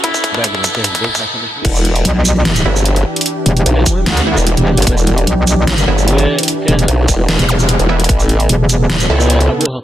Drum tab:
CC |--------------------------------|x-------------------------------|--------------------------------|--------------------------------|
HH |x---x---x---x---x-x-------------|x---x-x-x---x---x-x-----x-x---xx|x---x-x-x---x---x-x-----x-x---xx|x---x-x-x---x---x-x-----x-x---xx|
SH |--x---------x---------x---------|--x---------x-----x---x---------|------------x---------x---------|--x---------x-----x---x---------|
SD |--------------------------------|----------------o---------------|----------------o---------------|----------------o---------------|
BD |o-o-o-o-o-o-o-o-o-o-o-o---------|o-------------------------------|------------o-------------------|o-------------------------------|

CC |--------------------------------|--------------------------------|
HH |x---x-x-x---x---x-x-----x-x---xx|x---x-x-x---x---x-x-----x-x---x-|
SH |------------x---------x---------|--x---------x-----x---x---------|
SD |----------------o---------------|----------------o---------------|
BD |------------o-------------------|o-------------------------------|